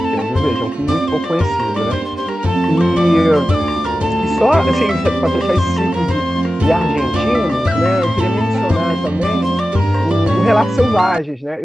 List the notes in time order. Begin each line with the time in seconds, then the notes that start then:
Already playing: A3 C4 E4 A4
0.00 B5, bodhran
0.05 A5
0.11 A3 C4 E4
0.17 E3 A3 C4 G5, bodhran
0.22 E4 A5
0.35 F3 A3 C4 F4 C5 C6, bodhran
0.46 A3 C4 F4
0.56 C5, bodhran
0.63 A3 C4 F4
0.71 F3 A3 C4 F4, bodhran
0.81 bodhran
0.87 F3 A3 C4 F4 D5 D6, bodhran
0.98 A3 C4 F4
1.07 C5 C6, bodhran
1.15 A3 C4 F4
1.22 F3 A3 C4 F4 D5 D6, bodhran
1.39 G3 A#3 D4 G4 A#4 C6, bodhran
1.44 A#5
1.49 A#3 D4 G4
1.59 C5, bodhran
1.66 A#3 D4 G4
1.74 G3 A#3 D4 G4 D5 D6, bodhran
1.85 bodhran
1.90 G3 A#3 D4 G4 C5 C6, bodhran
1.99 A#3 D4 G4
2.05 C6
2.12 bodhran
2.17 A#3 D4 G4 C5 C6
2.26 G3 A#3 D4 G4 A#4 A#5, bodhran
2.38 A#4
2.43 F2 F3 A3 C4 F4 A4 A5, bodhran
2.52 A3 C4 F4
2.64 bodhran
2.70 A3 C4 F4
2.78 F2 F3 C4 F4 C5 C6 D6, bodhran
2.82 A3
2.89 bodhran
2.96 F2 F3 A3 C4 F4 D5 D6, bodhran
3.05 A3 C4 F4
3.17 bodhran
3.24 A3 C4 F4
3.32 F3 A3 C4 F4 C5 C6, bodhran
3.48 D2 A2 D3 A3 D4 F4 D5 E6, bodhran
3.54 D6
3.59 D3 A3 D4 F4
3.68 bodhran
3.75 D3 A3 D4 F4
3.84 D2 D3 A3 D4 F4 A#4 A#5, bodhran
3.93 bodhran
4.00 D2 A2 D3 A3 D4 F4 A4 A5, bodhran
4.10 D3 A3 D4 F4
4.22 bodhran
4.28 D3 A3 D4 F4
4.37 D3 A3 D4 F4, bodhran
4.52 E2 E3 G3 C4 G4 C5 D6, bodhran
4.59 G4 C6
4.64 G3 C4
4.73 D5, bodhran
4.80 G3 C4 G4
4.89 E2 E3 G3 C4 G4 E5 E6, bodhran
4.97 bodhran
5.05 E2 E3 G3 C4 G4 D5 D6, bodhran
5.14 G3 C4 G4
5.25 C5 C6, bodhran
5.31 G3 C4 G4
5.40 E3 G3 C4 G4 D5 D6, bodhran
5.56 F2 F3 A3 C4 F4 C5 C6, bodhran
5.65 A3 C4 F4
5.76 A4 A5, bodhran
5.84 A3 C4 F4
5.92 F2 F3 A3 C4 F4 A#4 A#5, bodhran
6.01 bodhran
6.08 F2 F3 A3 C4 F4 C5 C6, bodhran
6.18 A3 C4 F4
6.28 bodhran
6.36 A3 C4 F4
6.43 F3 A3 C4 F4 A#4, bodhran
6.60 D2 A2 D3 A3 D4 F4 A4 A5, bodhran
6.70 D3 A3 D4 F4
6.81 A#4, bodhran
6.88 D3 A3 D4 F4
6.97 D2 D3 A3 D4 F4 C5 C6, bodhran
7.05 bodhran
7.13 D2 A2 D3 A3 D4 F4 D5 D6, bodhran
7.23 D3 A3 D4 F4
7.33 E5, bodhran
7.41 D3 A3 D4 F4
7.49 D3 A3 D4 F4 D5 D6, bodhran
7.65 A2 E3 A3 C4 E4 E5 G6, bodhran
7.72 A3 C4 E4 E6
7.86 bodhran
7.93 A3 C4 E4
8.01 A2 E3 A3 C4 E4 C5 C6, bodhran
8.10 bodhran
8.18 A2 E3 A3 C4 E4 A4 A5, bodhran
8.27 A3 C4 E4
8.37 A5 B5, bodhran
8.45 A3 C4 E4
8.53 E3 A3 C4 E4 A#4 G5
8.58 A5
8.69 F2 F3 A3 C4 F4 C5 D6, bodhran
8.76 A3 C4 F4 C6
8.90 bodhran
8.96 A3 C4 F4
9.05 F2 F3 A3 C4 F4, bodhran
9.15 bodhran
9.21 F2 F3 A3 C4 F4 D5 D6, bodhran
9.31 A3 C4 F4
9.42 C5 C6
9.49 A3 C4 F4
9.56 F3 A3 C4 F4 D5 D6, bodhran
9.72 G2 G3 A#3 D4 G4 A#4 C6, bodhran
9.79 D4 G4 A#5
9.84 A#3
9.94 C5, bodhran
10.00 A#3 D4 G4
10.08 G2 G3 A#3 D4 G4 D5 D6
10.19 bodhran
10.26 A2 E3 G3 C#4 G4 C#5 C#6, bodhran
10.35 G3 C#4 G4
10.46 C#5, bodhran
10.53 G3 C#4 G4
10.57 E3 G3 C#5
10.62 C#4 G4 B4 B5, bodhran
10.69 C#5
10.77 D2 A2 D3 A3 D4 F4 D5 D6, bodhran
10.96 D3 A3 D4 F4 F5 F6, bodhran
11.13 D3 A3 D4 F4 F5, bodhran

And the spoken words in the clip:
Quem não viu, veja. É um filme muito pouco conhecido, né? E, e só, assim, para fechar esse ciclo de, de argentinos, né, eu queria mencionar também o, o Relatos Selvagens, né?